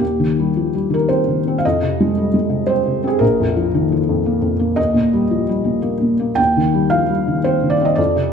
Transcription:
felt piano
0.00 D#2 G4
0.20 D#3
0.39 G3
0.57 F3
0.75 G3
0.90 D#3 A#4
1.09 C4 C5
1.28 D#3
1.47 C4
1.58 F5
1.65 F2 D#5
1.82 C3
2.00 G#3
2.17 G3
2.34 G#3
2.50 C3
2.67 C4 C5
2.86 C3
3.04 C4 G#4
3.19 A#1 A#4
3.40 F2
3.57 F3
3.74 D#3
3.92 F3
4.09 F2
4.26 A#3
4.42 F2
4.59 A#3
4.76 D#2 D#5
4.94 A#2
5.13 G3
5.31 F3
5.49 G3
5.64 A#2
5.82 A#3
6.01 A#2
6.20 A#3
6.35 D#2 G5
6.57 D#3
6.74 G3
6.90 F3 F5
7.08 G3
7.28 D#3
7.44 C4 C5
7.63 D#3
7.70 D5
7.81 C4 D#5
7.95 F2 D5
8.16 C3

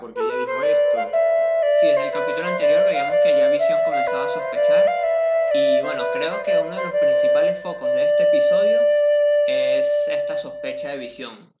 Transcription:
recorder
0.16 B4
0.20 A4
0.30 B4
0.47 C5
0.63 D5
0.97 F5
1.13 E5
1.63 D5
1.97 C5
2.12 B4
2.44 C5
2.61 D5
2.94 F5
3.11 D5
3.59 E5
3.91 F5
4.07 B4
4.39 C5
4.55 D5
4.87 F5
5.03 E5
5.51 D5
5.83 C5
5.98 B4
6.30 C5
6.45 D5
6.76 C5
6.93 D5
7.83 D5

